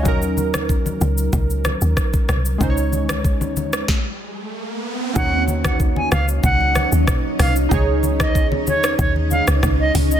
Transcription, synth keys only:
\new Staff \with { instrumentName = "Synth keys" } { \time 4/4 \key ees \dorian \tempo 4 = 94 << { des''16 r2. r8. | r1 | r1 | r1 | } \\ { <ges des' ees' bes'>1 | <aes des' ees' c'' des''>2 r2 | <bes des' ees' ges' des''>1 | <ees' aes' des''>1 | } >> }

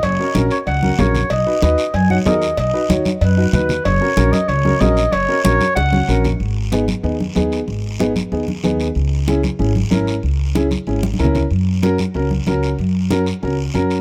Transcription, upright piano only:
\new Staff \with { instrumentName = "Upright piano" } { \time 4/4 \key fis \mixolydian \tempo 4 = 188 r8 <cis' fis' ais'>8 <cis' fis' ais'>8 r4 <cis' fis' ais'>8 <cis' fis' ais'>8 r8 | r8 <dis' fis' b'>8 <dis' fis' b'>8 r4 <dis' fis' cis''>8 <dis' fis' ais'>8 r8 | r8 <dis' fis' b'>8 <dis' fis' cis''>8 r4 <dis' fis' b'>8 <dis' fis' b'>8 r8 | r8 <cis' fis' ais'>8 <cis' fis' ais'>8 r4 <cis' fis' ais'>8 <cis' fis' ais'>8 r8 |
r8 <cis' fis' ais'>8 <cis' fis' ais'>8 r4 <cis' fis' cis''>8 <cis' fis' ais'>8 r8 | r4 <b dis' gis'>8 r8 <b dis' gis'>8 r8 <b dis' gis'>8 r8 | r4 <b dis' gis'>8 r8 <b dis' gis'>8 r8 <b dis' gis'>8 r8 | r4 <cis' e' gis'>8 r8 <cis' e' gis'>8 r8 <cis' e' ais'>8 r8 |
r4 <cis' e' gis'>8 r8 <cis' e' gis'>8 r8 <cis' e' ais'>8 r8 | r4 <cis' fis' ais'>8 r8 <cis' fis' ais'>8 r8 <cis' fis' ais'>8 r8 | r4 <cis' fis' ais'>8 r8 <cis' fis' ais'>8 r8 <cis' fis' ais'>8 r8 | }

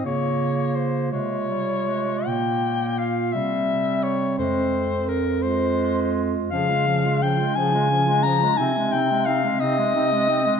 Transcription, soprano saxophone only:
\new Staff \with { instrumentName = "Soprano saxophone" } { \time 6/8 \key f \minor \tempo 4. = 58 des''4 c''8 des''4. | g''4 f''8 e''4 des''8 | c''4 bes'8 c''4 r8 | \key aes \major f''4 g''8 aes''4 bes''8 |
aes''8 g''8 f''8 ees''4. | }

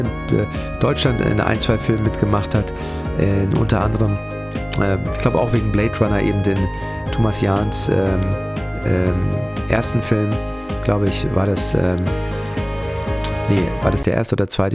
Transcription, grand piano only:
<<
  \new Staff \with { instrumentName = "Grand piano" } { \time 4/4 \key aes \mixolydian \tempo 4 = 120 <des' ees' ges' bes'>16 r16 <des' ees' ges' bes'>16 r16 <des' ees' ges' des''>16 r16 <des' ees' ges' bes'>16 r16 <des' ees' ges' aes'>16 r16 <des' ees' ges' c''>16 r16 <des' ees' ges' c''>16 r16 <des' ees' ges' bes'>16 r16 | <des' ees' ges' des''>16 r16 <des' ees' ges' des''>16 r16 <des' ees' ges' bes'>16 r16 <des' ees' ges' aes'>16 r16 <des' ees' ges' bes'>16 r16 <des' ees' ges' bes'>16 r16 <des' ees' ges' bes'>16 r16 <c' ees' aes' c''>8~ | <c' ees' aes' c''>16 r16 <c' ees' aes' c''>16 r16 <c' ees' aes' c''>16 r16 <c' ees' aes' c''>16 r16 <c' ees' aes' ees''>16 r16 <c' ees' aes' ees''>16 r16 <c' ees' aes' ees''>16 r16 <c' ees' aes' c''>16 r16 | <c' ees' aes' c''>16 r16 <c' ees' aes' ees''>16 r16 <c' ees' aes' c''>16 r16 <c' ees' aes' ees''>16 r16 <c' ees' aes' c''>16 r16 <c' ees' aes' c''>16 r16 <c' ees' aes' bes'>16 r16 <c' ees' aes' bes'>16 r16 |
<c' ees' aes' bes'>16 r16 <c' ees' aes' c''>16 r16 <c' ees' aes' c''>16 r16 <c' ees' aes' c''>16 r16 <c' ees' aes' c''>16 r16 <c' ees' aes' ees''>16 r16 <c' ees' aes' c''>16 r16 <c' ees' aes' c''>16 r16 | r8 <c' ees' aes'>8 r16 <c' ees' aes' ees''>8 r16 <c' ees' aes'>8 r8 <c' ees' aes' c'' aes''>8 r8 | <bes ees' aes' bes'>16 r16 <bes ees' aes' c''>16 r16 <bes ees' aes' c''>16 r16 <bes ees' aes' bes'>16 r16 <bes ees' aes' des''>16 r16 <bes ees' aes' bes'>16 r16 <bes ees' aes' bes'>16 r16 <aes des' f' aes'>8 | }
  \new Staff \with { instrumentName = "Grand piano" } { \clef bass \time 4/4 \key aes \mixolydian ees4. r2 r8 | ees4. r2 aes,8~ | aes,4 r2 r8 aes,8~ | aes,4 r2 r8 aes,8~ |
aes,4 r2 r8 aes,8 | r1 | aes,4. r2 des8 | }
>>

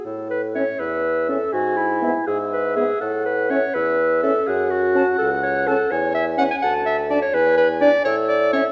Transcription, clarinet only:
\new Staff \with { instrumentName = "Clarinet" } { \time 6/8 \key a \major \tempo 4. = 82 a'8 b'8 cis''8 b'4 a'8 | fis'8 e'4 gis'8 b'8 gis'8 | a'8 b'8 cis''8 b'4 a'8 | gis'8 fis'4 a'8 cis''8 a'8 |
cis''8 e''8 fis''16 gis''16 fis''8 e''8 d''16 cis''16 | b'8 b'8 d''8 cis''8 d''8 cis''8 | }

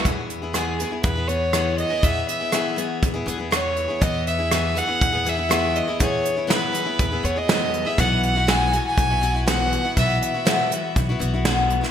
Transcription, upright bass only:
\new Staff \with { instrumentName = "Upright bass" } { \clef bass \time 4/4 \key e \major \tempo 4 = 121 e,2 e,2 | e,8 r4. e,8 e,4. | e,2 e,2 | e,8 r4. e,8 e,4. |
b,,2 b,,2 | b,,8 r4. b,,8 b,,4. | }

